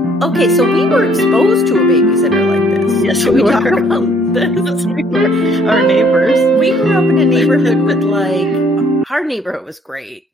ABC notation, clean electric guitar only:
X:1
M:4/4
L:1/16
Q:1/4=106
K:F
V:1 name="Clean electric guitar"
F,2 A,2 C2 D E C4 C2 A,2 | G,,2 F,2 B,2 F2 B,2 F2 B,2 F,2 | F,2 A,2 C2 E2 C2 E2 C2 A,2 | E,2 C2 D2 G2 D2 G2 D2 C2 |]